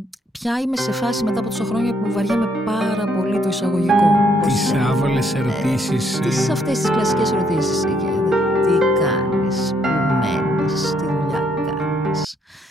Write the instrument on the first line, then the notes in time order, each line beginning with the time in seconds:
harp
0.77 C3 C5
1.03 C4
1.28 G3
1.55 D#4
1.79 A#4
2.05 D#4
2.29 A#4 D5
2.55 D#4
2.80 G3 D#5
3.07 C4
3.34 G3
3.63 C4
3.89 G#2 G#5
4.14 D#3
4.40 G3
4.66 C4
4.90 A#4
5.15 C4
5.40 A#4
5.63 C4
5.88 G3
6.14 D#3
6.37 G3
6.60 D#3
6.84 F2 A4
7.09 C3
7.34 G3
7.57 D4
7.83 G4
8.08 D4
8.31 G4 A#4
8.55 D4
8.81 G3 C5
9.05 C3
9.32 G3
9.58 C3
9.84 C2 F5
10.09 G2
10.35 D#3
10.58 D4
10.84 A#4
11.09 D4
11.33 A#4
11.57 D4
11.80 D#3
12.05 G2